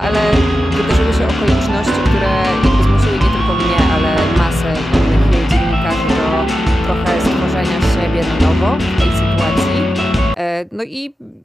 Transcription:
Already playing: upright bass D2, grand piano F#3 B3 D4 E4 G#4, harmonica G#4
0.13 overdriven electric guitar E2 B2, snare, ride
0.31 overdriven electric guitar E2 C#3, upright bass E2, kick, snare, ride
0.71 overdriven electric guitar E2 C#3, snare, ride
0.89 upright bass D2, overdriven electric guitar D3 A3, grand piano F#3 C4 D4 E4 A4, kick, snare, ride
1.29 overdriven electric guitar D3 A3, snare, ride
1.47 upright bass F#2, overdriven electric guitar D3 B3, harmonica E5, kick, snare, ride
1.69 harmonica A5
1.86 overdriven electric guitar D3 B3, grand piano F#3 C4 D4 E4 B4, harmonica C6, snare, ride
2.06 upright bass A2, overdriven electric guitar D3 A3, harmonica A5, kick, ride
2.26 harmonica C6
2.44 overdriven electric guitar D3 A3, harmonica D6, snare, ride
2.63 upright bass G1, overdriven electric guitar D3 B3, harmonica C6, kick, snare, ride
2.86 harmonica D6
3.02 overdriven electric guitar D3 B3, snare, ride
3.20 upright bass A1, overdriven electric guitar A2 E3, harmonica C6, kick, ride
3.41 harmonica C#6
3.58 overdriven electric guitar A2 E3, snare, ride
3.78 upright bass E2, overdriven electric guitar A2 F#3, kick, snare, ride
4.16 upright bass F#2, overdriven electric guitar A2 F#3, grand piano F#3 B3 D4 E4 G#4, snare, ride
4.34 upright bass E1, overdriven electric guitar E2 B2, kick, ride
4.74 overdriven electric guitar E2 B2, snare, ride
4.92 upright bass G#1, overdriven electric guitar E2 C#3, grand piano F#3 B3 D4 E4 G#4, kick, snare, ride
5.31 overdriven electric guitar E2 C#3, snare, ride
5.50 upright bass A1, overdriven electric guitar A2 E3, clean electric guitar G5, kick, closed hi-hat
5.73 clean electric guitar E5
5.88 overdriven electric guitar A2 E3, clean electric guitar C5, snare, closed hi-hat
6.07 upright bass C#2, overdriven electric guitar A2 F#3, clean electric guitar A4, snare, closed hi-hat
6.31 clean electric guitar G4
6.47 overdriven electric guitar A2 F#3, clean electric guitar A4, snare, closed hi-hat
6.66 upright bass E2, overdriven electric guitar A2 E3, kick, snare, closed hi-hat
7.06 overdriven electric guitar A2 E3, grand piano G3 B3 C#4 E4 A4, snare, closed hi-hat
7.24 upright bass D2, overdriven electric guitar A2 F#3, snare, closed hi-hat
7.63 overdriven electric guitar A2 F#3, snare, closed hi-hat
7.82 upright bass A1, overdriven electric guitar A2 E3, grand piano G3 B3 C#4 E4 A4, kick, snare, closed hi-hat
8.21 overdriven electric guitar A2 E3, snare, closed hi-hat
8.39 upright bass E2, overdriven electric guitar A2 F#3, snare, closed hi-hat
8.79 upright bass F#2, overdriven electric guitar A2 F#3, snare, closed hi-hat
8.98 upright bass G2, overdriven electric guitar A2 E3, clean electric guitar E5, kick, closed hi-hat
9.37 overdriven electric guitar A2 E3, clean electric guitar C#5, snare, closed hi-hat
9.55 upright bass F#2, overdriven electric guitar A2 F#3, snare, closed hi-hat
9.95 overdriven electric guitar A2 F#3, snare, closed hi-hat
9.99 clean electric guitar E5
10.14 upright bass A1, overdriven electric guitar A2 E3, kick, snare, closed hi-hat
10.18 clean electric guitar C#5

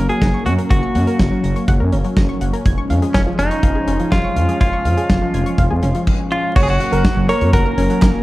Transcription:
Already playing: analog synth pad F#3 A#3 C#4
0.09 synth arpeggio sound F#3, clean electric guitar G#4, closed hi-hat
0.22 analog synth bass F#1, synth arpeggio sound A#6, kick, snare
0.34 synth arpeggio sound C#6
0.46 analog synth bass F#2, clean electric guitar F#4, synth arpeggio sound F#5, closed hi-hat
0.58 synth arpeggio sound A#4, closed hi-hat
0.70 analog synth bass F#1, clean electric guitar F#4, synth arpeggio sound A#6, kick, closed hi-hat
0.83 synth arpeggio sound C#6
0.95 analog synth bass F#2, synth arpeggio sound F#5, closed hi-hat
1.07 synth arpeggio sound A#4, closed hi-hat
1.19 analog synth bass F#1, kick, snare
1.31 synth arpeggio sound F#3
1.44 analog synth bass F#1, synth arpeggio sound A#6, closed hi-hat
1.56 synth arpeggio sound C#6, closed hi-hat
1.68 analog synth bass F#1, synth arpeggio sound F#5, kick, closed hi-hat
1.80 analog synth bass F#2, synth arpeggio sound A#4
1.92 analog synth bass F#1, synth arpeggio sound C#4, closed hi-hat
2.04 synth arpeggio sound F#3, closed hi-hat
2.17 analog synth bass F#1, synth arpeggio sound A#6, kick, snare
2.29 synth arpeggio sound C#6
2.41 analog synth bass F#1, synth arpeggio sound F#5, closed hi-hat
2.53 synth arpeggio sound A#4, closed hi-hat
2.65 analog synth bass F1, analog synth pad F3 G#3, synth arpeggio sound G#6, kick, closed hi-hat
2.78 synth arpeggio sound C#6
2.90 analog synth bass F2, synth arpeggio sound F5, closed hi-hat
3.02 synth arpeggio sound G#4, closed hi-hat
3.14 analog synth bass F1, clean electric guitar C#4, kick, snare
3.27 synth arpeggio sound F3
3.39 analog synth bass F1, clean electric guitar D#4, synth arpeggio sound G#6, closed hi-hat
3.51 synth arpeggio sound C#6, closed hi-hat
3.63 analog synth bass F1, synth arpeggio sound F5, kick, closed hi-hat
3.75 synth arpeggio sound G#4
3.88 analog synth bass F1, synth arpeggio sound C#4, closed hi-hat
4.00 synth arpeggio sound F3, closed hi-hat
4.12 analog synth bass F1, clean electric guitar F4, synth arpeggio sound G#6, kick, snare
4.24 synth arpeggio sound C#6
4.36 analog synth bass F2, synth arpeggio sound F5, closed hi-hat
4.49 synth arpeggio sound G#4, closed hi-hat
4.61 analog synth bass F1, clean electric guitar F4, synth arpeggio sound G#6, kick, closed hi-hat
4.73 synth arpeggio sound C#6
4.85 analog synth bass F2, synth arpeggio sound F5, closed hi-hat
4.97 synth arpeggio sound G#4, closed hi-hat
5.10 analog synth bass F1, kick, snare
5.22 synth arpeggio sound F3
5.34 analog synth bass F1, synth arpeggio sound G#6, closed hi-hat
5.46 synth arpeggio sound C#6, closed hi-hat
5.58 analog synth bass F1, synth arpeggio sound F5, kick, closed hi-hat
5.70 analog synth bass F2, synth arpeggio sound G#4
5.83 analog synth bass F1, synth arpeggio sound C#4, closed hi-hat
5.95 synth arpeggio sound F3, closed hi-hat
6.07 kick, crash
6.32 clean electric guitar F4
6.56 analog synth bass F#1, analog synth pad F#3 A#3 C#4, clean electric guitar F#4, grand piano C#5, synth arpeggio sound A#6, kick, crash
6.63 clean electric guitar G#4
6.68 analog synth bass F#1, clean electric guitar F#4, synth arpeggio sound C#6
6.80 synth arpeggio sound F#5, closed hi-hat
6.92 analog synth bass F#1, grand piano A#4, synth arpeggio sound A#4, closed hi-hat
7.05 kick, snare
7.17 analog synth bass F#1, synth arpeggio sound F#3
7.29 grand piano A#4, clean electric guitar C#5, synth arpeggio sound A#6, closed hi-hat
7.41 analog synth bass F#2, synth arpeggio sound C#6, closed hi-hat
7.53 analog synth bass F#1, clean electric guitar A#4, synth arpeggio sound F#5, kick, closed hi-hat
7.66 synth arpeggio sound A#4
7.78 analog synth bass F#1, synth arpeggio sound C#4, closed hi-hat
7.90 synth arpeggio sound F#3, closed hi-hat
8.02 analog synth bass F#1, kick, snare, clap

